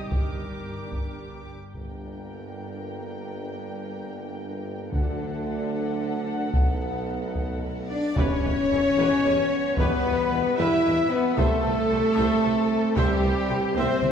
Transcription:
Already playing: D#3 G3 G4 D#5
0.10 G1 G2 D4 A#4 D6, taiko
0.92 D4, taiko
1.73 G1 G2 A#3 D4 A#4 G5, taiko
4.90 D2 D3 F#3 D4 A4 F#5, taiko
6.51 B1 B2 A3 D#4, taiko, reverse cymbal
7.35 taiko
7.88 D4 D5
8.15 E1 E2 G3 B3 C#4 G4 B4 C#5, taiko, impact
8.44 E1 E2 G4 B4
8.70 E1 E2 E4 G4
8.96 E1 E2 G4 B4
9.23 E1 E2 G4 B4
9.77 E1 E2 B3 G4 B4, taiko
10.04 E1 E2 G4 B4
10.31 E1 E2 E4 G4
10.57 E1 E2 E4 G4 B4 E5
10.83 E1 E2 G4 B4
11.10 B3 B4
11.35 C2 E3 A3 C4 A4 C5 E5, taiko
11.64 C2 C5 E5
11.90 C2 G4 C5
12.16 C2 C5 E5
12.43 C2 C5 E5
12.95 C2 G3 G4 C5 E5, taiko
13.23 C2 C5 E5
13.49 C2 G4 C5
13.75 C2 C4 C5 E5, taiko high
14.02 C2 C5 E5, taiko mid

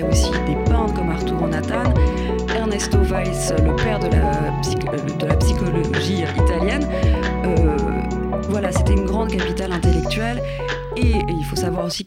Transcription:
Already playing: D3 A3 B3 F#4 E5
0.02 C#5
0.12 B1, kick, closed hi-hat
0.23 B4
0.34 F#5, clap, closed hi-hat
0.55 A4
0.66 B1, kick, closed hi-hat
0.77 G#4 G#5
0.88 closed hi-hat
0.99 F#5
1.20 F#4, closed hi-hat
1.42 D5
1.53 F#2, closed hi-hat
1.63 closed hi-hat
1.69 B1
1.74 C#5, cross-stick
1.85 B2, kick, cross-stick, closed hi-hat
1.96 B1 B4, kick
2.07 closed hi-hat
2.17 closed hi-hat
2.28 A4
2.39 closed hi-hat
2.50 A4, clap
2.71 closed hi-hat
2.82 clap
2.93 F#1 C#3 E3 F#4, kick, closed hi-hat
3.15 D5 E5
3.25 closed hi-hat
3.36 closed hi-hat
3.47 C#5
3.58 F#1, kick, closed hi-hat
3.68 B4
3.79 F#5, clap, closed hi-hat
4.01 A4
4.11 F#1, kick, closed hi-hat
4.23 G#4 G#5
4.33 closed hi-hat
4.44 A5
4.66 A2 F#4, closed hi-hat
4.76 F#1
4.87 D5
4.98 closed hi-hat
5.09 closed hi-hat
5.20 C#5
5.30 F#2, kick, cross-stick, closed hi-hat
5.41 F#1 B4, kick
5.52 closed hi-hat
5.59 closed hi-hat
5.66 closed hi-hat
5.73 A4
5.84 F#2, closed hi-hat
5.95 A4, clap
6.17 F#5, closed hi-hat
6.27 clap
6.38 B1 D3 A3 B3 B4, kick, closed hi-hat
6.60 D5 E5
6.71 closed hi-hat
6.81 closed hi-hat
6.92 C#5
7.03 B1, kick, closed hi-hat
7.14 B4
7.25 F#5, clap, closed hi-hat
7.46 A4
7.57 B1, kick, closed hi-hat
7.68 G#4 G#5
7.78 closed hi-hat
7.89 F#5
8.11 F#4, closed hi-hat
8.32 D5
8.43 F#2, closed hi-hat
8.54 closed hi-hat
8.59 B1
8.65 C#5, cross-stick
8.76 B2, kick, cross-stick, closed hi-hat
8.86 B1 B4, kick
8.97 closed hi-hat
9.08 closed hi-hat
9.19 A4
9.29 closed hi-hat
9.40 A4, clap
9.62 closed hi-hat
9.73 clap
9.84 F#1 F#4, kick, crash
10.05 D5
10.38 C#5
10.59 B4
10.70 clap
10.92 A4
11.02 F#1, kick
11.13 G#4
11.56 A2 F#4
11.67 F#1
11.78 D5

